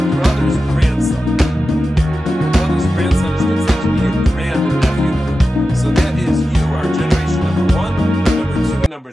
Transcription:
Already playing: string section C#3 G#3 C4 F4, tine electric piano F3 C4 D#4
0.12 fingered electric bass C#3, closed hi-hat, high conga
0.25 fingered electric bass C#2, kick, snare, clap, closed hi-hat, tambourine
0.40 tine electric piano F3 C4 D#4, closed hi-hat
0.54 fingered electric bass C#2, open hi-hat, muted conga, low conga
0.69 tine electric piano C#3, closed hi-hat, low conga
0.82 fingered electric bass B1, string section A#3 B3 D#4, kick, closed hi-hat, muted conga
0.97 tine electric piano A#3 C#4 D#4, closed hi-hat
1.10 fingered electric bass B1, tine electric piano B2 F#3, closed hi-hat, high conga
1.26 tine electric piano A#3 C#4 D#4, closed hi-hat
1.39 fingered electric bass D#2, tine electric piano C#4 D#4, kick, snare, clap, closed hi-hat, tambourine, high conga
1.55 tine electric piano B2 F#3
1.68 fingered electric bass D2, tine electric piano A#3 C#4 D#4, closed hi-hat, high conga, low conga
1.84 closed hi-hat
1.96 fingered electric bass D#2, string section D#3 C#4 F#4, tine electric piano D#3, kick, closed hi-hat, muted conga
2.13 tine electric piano C#4 F4, closed hi-hat
2.25 tine electric piano F#3 C#4 F4, closed hi-hat, muted conga, high conga
2.40 fingered electric bass D#3, closed hi-hat, high conga
2.53 fingered electric bass D#2, kick, snare, clap, closed hi-hat, tambourine, muted conga
2.69 tine electric piano F#3 C#4 F4, closed hi-hat
2.83 fingered electric bass F#2, tine electric piano D#3, open hi-hat, muted conga, low conga
2.98 tine electric piano F#3 C#4 F4, closed hi-hat, low conga
3.11 fingered electric bass F#1, tine electric piano F#3, string section F#3 D#4 A#4, kick, closed hi-hat
3.27 fingered electric bass F#1, closed hi-hat
3.40 fingered electric bass F#2, tine electric piano G#3 A#3 D#4, closed hi-hat, muted conga, high conga
3.55 tine electric piano A#3 D#4, closed hi-hat
3.68 kick, snare, clap, closed hi-hat, tambourine, high conga
3.83 fingered electric bass F#1, tine electric piano G#3 A#3 D#4
3.97 fingered electric bass B1, tine electric piano F#3, closed hi-hat, muted conga, high conga, low conga
4.12 fingered electric bass C2, tine electric piano G#3 A#3 D#4, closed hi-hat
4.25 fingered electric bass C#2, tine electric piano C#3, string section C#3 G#3 C4 F4, kick, closed hi-hat
4.54 tine electric piano F3 C4 D#4, closed hi-hat, high conga
4.69 fingered electric bass C#3, tine electric piano C4 D#4, closed hi-hat, high conga
4.83 fingered electric bass C#2, kick, snare, clap, closed hi-hat, tambourine, muted conga
4.98 tine electric piano F3 C4 D#4, closed hi-hat
5.12 fingered electric bass C#2, open hi-hat, muted conga, low conga
5.27 tine electric piano C#3, closed hi-hat, low conga
5.40 fingered electric bass B1, string section A#3 B3 D#4, kick, closed hi-hat, muted conga
5.55 tine electric piano A#3 C#4 D#4
5.69 fingered electric bass B1, tine electric piano B2 F#3, closed hi-hat, high conga
5.85 tine electric piano A#3 C#4 D#4, closed hi-hat
5.97 fingered electric bass D#2, tine electric piano C#4 D#4, kick, snare, clap, closed hi-hat, tambourine, muted conga, high conga
6.13 tine electric piano B2 F#3, closed hi-hat
6.26 fingered electric bass D2, tine electric piano A#3 C#4 D#4, closed hi-hat, muted conga, high conga, low conga
6.41 closed hi-hat
6.54 fingered electric bass D#2, string section D#3 C#4 F#4, tine electric piano D#3, kick, closed hi-hat, muted conga
6.70 tine electric piano C#4 F4
6.83 tine electric piano F#3 C#4 F4, closed hi-hat, muted conga, high conga
6.98 fingered electric bass D#3, closed hi-hat, high conga
7.11 fingered electric bass D#2, kick, snare, clap, closed hi-hat, tambourine, muted conga
7.26 tine electric piano F#3 C#4 F4, closed hi-hat
7.41 fingered electric bass F#2, tine electric piano D#3, open hi-hat, muted conga, low conga
7.56 tine electric piano F#3 C#4 F4, closed hi-hat, low conga
7.69 fingered electric bass F#1, string section F#3 D#4 A#4, tine electric piano F#3, kick, closed hi-hat, muted conga
7.86 fingered electric bass F#1
7.98 fingered electric bass F#2, tine electric piano G#3 A#3 D#4, closed hi-hat, muted conga, high conga
8.13 tine electric piano A#3 D#4, closed hi-hat
8.25 tine electric piano A#3 D#4, kick, snare, clap, closed hi-hat, tambourine, muted conga, high conga
8.42 fingered electric bass F#1, tine electric piano F#3
8.55 fingered electric bass B1, tine electric piano A#3 D#4, open hi-hat, muted conga, high conga, low conga
8.71 fingered electric bass C2, closed hi-hat

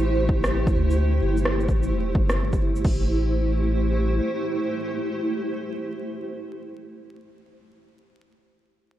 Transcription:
Already playing: sub bass A1, ambient pad A3 E4 G4 C5, synth texture C5
0.29 kick
0.44 cross-stick, shaker
0.67 kick, shaker
0.75 sub bass D2
0.90 shaker
1.22 sub bass G1
1.37 shaker
1.45 cross-stick
1.60 shaker
1.68 sub bass A1, kick, shaker
1.83 shaker
1.92 sub bass E1
2.15 sub bass G1, kick
2.29 cross-stick, shaker
2.53 kick, shaker
2.76 shaker
2.85 sub bass A1, ambient pad A3 E4 G4 C5, kick, crash

